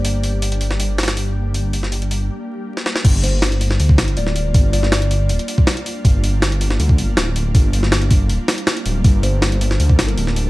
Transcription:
<<
  \new Staff \with { instrumentName = "Kalimba" } { \time 4/4 \key g \minor \tempo 4 = 160 r1 | r1 | r8 c''8 r2 d''8 r8 | r8 d''4 r2 r8 |
r1 | r1 | r8 c''8 r4. r16 bes'8 r8. | }
  \new Staff \with { instrumentName = "Ambient pad" } { \time 4/4 \key g \minor << { g'1~ | g'1 | f'1~ | f'1~ |
f'1~ | f'1 | a'1 | } \\ { <g bes d'>1~ | <g bes d'>1 | <g bes d'>1~ | <g bes d'>1~ |
<g bes d'>1~ | <g bes d'>1~ | <g bes d'>1 | } >> }
  \new Staff \with { instrumentName = "Detuned saw bass" } { \clef bass \time 4/4 \key g \minor g,,1~ | g,,2 r2 | g,,2 d,8 g,,8 d,,4 | g,,2 d,,8 r4. |
g,,2 d,8 g,,8 d,,4 | g,,2 d,,8 r4 d,,8 | g,,2 d,8 g,,8 d,,4 | }
  \new DrumStaff \with { instrumentName = "Drums" } \drummode { \time 4/4 hho8 hho8 hho16 hh16 hho16 sn16 hho8 <hho sn>32 <hho sn>32 <hho sn>16 hho4 | hho8 hho16 sn16 hho16 hh16 hho8 r4 r16 sn16 sn16 sn16 | <cymc hho bd>8 hho8 <hho sn>16 hh16 hho16 sn16 hho16 bd16 <hho sn>16 hh16 hho16 sn16 hho8 | <hho bd>8 hho16 sn16 <hho sn>16 hh16 hho8 hho16 hh16 hho16 bd16 <hho sn>16 hh16 hho8 |
<hho bd>8 hho8 <hho sn>16 hh16 hho16 sn16 hho16 bd16 hho8 <hho sn>8 hho8 | <hho bd>8 hho16 sn16 <hho sn>16 hh16 <hho bd>8 hho8 <hho sn>16 hh16 <hho sn>16 hh16 hho8 | <hho bd>8 hho8 <hho sn>16 hh16 hho16 sn16 hho16 bd16 <hho sn>16 hh16 hho16 sn16 hho8 | }
>>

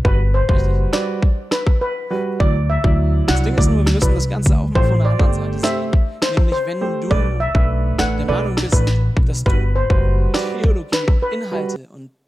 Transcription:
<<
  \new Staff \with { instrumentName = "Steel pan" } { \time 4/4 \key g \major \tempo 4 = 102 b'16 r16 c''16 c''16 r8 d''16 r8. b'16 r16 b'8. r16 | d''16 r16 e''16 e''16 r8 fis''16 r16 d''16 r8 b'16 r4 | c''16 r16 d''16 d''16 r8 e''16 r8. c''16 r16 c''8. r16 | d''16 r16 e''16 e''16 r8 fis''16 r16 d''16 r8 b'16 r4 |
b'16 r16 c''16 c''16 r8 d''16 r8. b'16 r16 b'8. r16 | }
  \new Staff \with { instrumentName = "Grand piano" } { \time 4/4 \key g \major <g fis' b'>16 r8 <g fis' b'>8. <g fis' b'>8 r4. <g fis' b'>8 | <fis e' d''>16 r8 <fis e' d''>8. <fis e' d''>8 <fis e' d''>16 r8 <fis e' d''>16 r4 | <a g' c''>16 r8 <a g' c''>8. <a g' c''>8 r4. <a g' c''>8 | <a d' b'>16 r8 <a d' b'>8. <a d' b'>8 <a d' b'>16 r8 <a d' b'>16 r4 |
<g fis' b'>16 r8 <g fis' b'>8. <g fis' b'>8 r4. <g fis' b'>8 | }
  \new Staff \with { instrumentName = "Upright bass" } { \clef bass \time 4/4 \key g \major g,,8. fis,,8. r2 r8 | d,8. d,8. c,8 d,8. c,8. d,8 | a,,8. g,,8. r2 r8 | b,,8. b,,8. a,,8 b,,8. a,,8. b,,8 |
g,,8. fis,,8. r2 r8 | }
  \new DrumStaff \with { instrumentName = "Drums" } \drummode { \time 4/4 bd8. bd16 r8 <ss sn>8 bd8 <ss sn>16 <bd ss>16 r4 | bd8. bd16 r8 <ss sn>8 bd8 <ss sn>16 <bd ss>16 r8 bd8 | bd8. bd16 r8 <ss sn>8 bd8 <ss sn>16 <bd ss>16 r4 | bd8. bd16 r8 <ss sn>8 r8 <ss sn>16 <bd ss>16 sn8 bd8 |
bd8. bd16 r8 <ss sn>8 bd8 <ss sn>16 <bd ss>16 r4 | }
>>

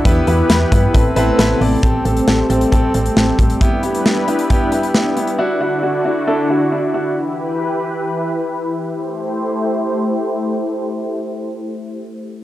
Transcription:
<<
  \new Staff \with { instrumentName = "Grand piano" } { \time 4/4 \key a \dorian \tempo 4 = 135 <b e' g' b'>8 <b e' g' b'>8 <b e' g' b'>8 <b e' g' b'>8 <c' e' a' b'>8 <c' e' a' b'>8 <c' e' a' b'>8 <c' e' a' d''>8 | <c' g' a'>8 <c' g' a'>8 <c' g' a'>8 <c' g' a'>8 <c' g' a'>8 <c' g' a'>8 <c' g' a'>8 <c' g' a'>8 | <b e' g'>8 <b e' g'>8 <b e' g'>8 <b e' g'>8 <b e' g'>8 <b e' g'>8 <b e' g'>8 <b e' g'>8 | <d' e' fis'>8 <d' e' fis'>8 <d' e' fis'>8 <d' e' fis'>8 <d' e' a'>8 <d' e' fis'>8 <d' e' fis'>8 <d' e' fis'>8 |
r1 | r1 | r1 | }
  \new Staff \with { instrumentName = "Analog synth pad" } { \time 4/4 \key a \dorian << { <e b'>2 <c b>2 | <g c'>1 | <d' b'>1 | <d d' fis'>1 |
<e b'>1 | <a e' g' c''>1~ | <a e' g' c''>1 | } \\ { <e' g'>2 a2 | a1 | e'1~ | e'1 |
g'1 | r1 | r1 | } >> }
  \new Staff \with { instrumentName = "FM bass" } { \clef bass \time 4/4 \key a \dorian e,8 e,8 e,8 g,8 a,,8 a,,8 a,,8 a,,8 | a,,8 a,,8 a,,8 a,,8 a,,8 a,,8 a,,8 a,,8 | r1 | r1 |
r1 | r1 | r1 | }
  \new DrumStaff \with { instrumentName = "Drums" } \drummode { \time 4/4 <hh bd>8 hh8 <hh sn>8 <hh bd>8 <hh bd>8 hh8 <hh sn>8 hho8 | <hh bd>8 hh16 hh16 sn8 hh16 hh16 <hh bd>8 hh16 hh16 sn8 <hh bd>16 hh16 | <hh bd>8 hh16 hh16 sn8 hh16 hh16 <hh bd>8 hh16 hh16 sn8 hh16 hh16 | r4 r4 r4 r4 |
r4 r4 r4 r4 | r4 r4 r4 r4 | r4 r4 r4 r4 | }
>>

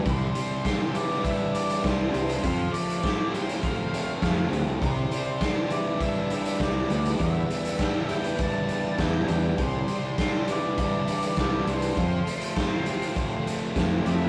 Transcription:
<<
  \new Staff \with { instrumentName = "Lead electric guitar" } { \time 4/4 \key c \major \tempo 4 = 101 c''4. d''8 e''8 d''8 c''8 c''8~ | c''8 d''4 c''8 f''4. r8 | c''4. d''8 e''8 e''8 d''4 | e''4. g''8 a''4 g''4 |
c''4. d''8 d''4 d''8 c''8~ | c''2. r8 e''8 | }
  \new Staff \with { instrumentName = "Clean electric guitar" } { \time 4/4 \key c \major e8 c'8 g'8 d'8 c'8 e8 c'8 d'8 | f8 a8 g'8 c'8 a8 f8 a8 c'8 | e8 c'8 g'8 d'8 c'8 e8 c'8 d'8 | b8 b8 g'8 d'8 b8 b8 b8 d'8 |
e8 c'8 g'8 d'8 c'8 e8 c'8 d'8 | f8 a8 g'8 c'8 a8 f8 a8 c'8 | }
  \new Staff \with { instrumentName = "Distorted electric guitar" } { \time 4/4 \key c \major c4 d'8 e'8 g8 d'8 g8 d'8 | f4 c'8 g'8 a8 c'8 a8 c'8 | c4 d'8 e'8 g8 d'8 g8 d'8 | e,4 d'8 e'8 g8 d'8 g8 d'8 |
c4 d'8 e'8 g8 d'8 g8 d'8 | f4 c'8 g'8 a8 c'8 a8 c'8 | }
  \new Staff \with { instrumentName = "Overdriven electric guitar" } { \clef bass \time 4/4 \key c \major c8 g8 d'8 e8 d'8 g8 d'8 e8 | f8 a8 c'8 f8 c'8 a8 c'8 f8 | c8 g8 d'8 e8 d'8 g8 d'8 e8 | e,8 g8 d'8 e8 d'8 g8 d'8 e8 |
c8 g8 d'8 e8 d'8 g8 d'8 e8 | f8 a8 c'8 f8 c'8 a8 c'8 f8 | }
  \new Staff \with { instrumentName = "Fingered electric bass" } { \clef bass \time 4/4 \key c \major c,8 r2 r8 c,8 c,8 | f,8 r2 r8 f,8 d,16 c,16 | c,8 r2 r8 c,8 d,8 | e,8 r2 r8 e,8 e,8 |
c,8 r2 r8 c,8 c,8 | f,8 r2 r8 f,8 f,8 | }
  \new DrumStaff \with { instrumentName = "Drums" } \drummode { \time 4/4 <hh bd>8 hh8 <hh bd sn>8 hh16 sn16 <hh bd>8 hh16 hh16 <hh bd sn>8 hh16 hh16 | <hh bd>8 hh16 hh16 <hh bd sn>8 hh16 <hh sn>16 <hh bd>8 hh8 <hh bd sn>8 hh8 | <hh bd>8 hh8 <hh bd sn>8 hh8 <hh bd>8 hh16 hh16 <hh bd sn>8 hh16 hh16 | <hh bd>8 hh16 hh16 <hh bd sn>8 hh16 hh16 <hh bd>8 hh8 <hh bd sn>8 hh8 |
<hh bd>8 hh8 <hh bd sn>8 hh8 <hh bd>8 hh16 hh16 <hh bd sn>8 hh16 hh16 | <hh bd>8 hh16 hh16 <hh bd sn>8 hh16 hh16 <hh bd>8 hh8 <hh bd sn>8 hh8 | }
>>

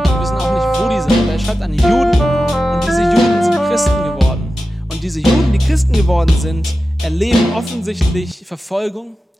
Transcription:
<<
  \new Staff \with { instrumentName = "Tenor saxophone" } { \time 12/8 \key d \minor \tempo 4. = 58 c'8 c'4 r4 f'8 d'8 c'8 f'4 d'4 | r1. | }
  \new Staff \with { instrumentName = "Clean electric guitar" } { \time 12/8 \key d \minor r4. <d a c' f'>8 r2 r8 <d a c' f'>8 r4 | r4. <d a c' f'>8 r2 r8 <d a c' f'>8 r4 | }
  \new Staff \with { instrumentName = "Upright bass" } { \clef bass \time 12/8 \key d \minor a,,4. g,,4. f,,4. g,,4. | a,,4. c,4. d,4. f,4. | }
  \new DrumStaff \with { instrumentName = "Drums" } \drummode { \time 12/8 <hh bd>8 hh8 hh8 <hh sn>8 hh8 <hh bd sn>8 <hh bd>8 hh8 hh8 <hh sn>8 hh8 <hh bd>8 | <hh bd>8 hh8 hh8 <hh sn>8 hh8 <hh bd>8 <hh bd>8 hh8 hh8 <hh sn>8 hh8 <hh bd>8 | }
>>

